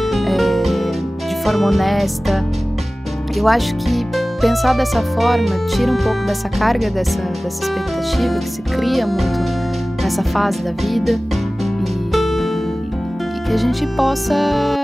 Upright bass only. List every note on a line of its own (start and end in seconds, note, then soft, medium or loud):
0.11 0.61 A1 loud
0.65 1.41 E2 medium
1.45 1.70 A1 medium
1.71 2.21 F1 medium
2.25 2.75 F1 loud
2.79 3.55 C2 medium
3.59 3.84 A1 medium
3.85 4.35 A#1 medium
4.38 4.88 A#1 loud
4.92 5.68 F2 medium
5.72 5.97 A#1 medium
5.99 6.49 A1 medium
6.52 7.02 A1 loud
7.06 7.82 E2 medium
7.86 8.11 C#2 medium
8.12 8.62 D2 medium
8.65 9.15 D2 loud
9.19 9.95 A1 loud
9.98 10.23 D2 medium
10.25 10.75 D2 loud
10.78 11.28 D2 loud
11.31 12.08 A1 loud
12.12 12.37 C#2 medium
12.38 12.88 D2 medium
12.92 13.42 D2 medium
13.45 14.21 A1 medium
14.25 14.50 D2 medium
14.51 14.76 C2 medium